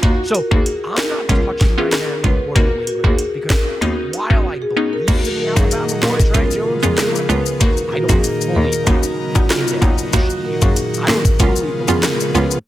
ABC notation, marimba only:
X:1
M:4/4
L:1/16
Q:1/4=95
K:Ebm
V:1 name="Marimba"
G z B A2 z B2 B z2 A B z c z | B z G A2 z B2 ^F z2 F z A z B | G z B A2 z B2 B z2 A B z c z | B z G A2 z B2 ^F z2 F =F3 z |
G z B A2 z B2 B z2 A B z c z |]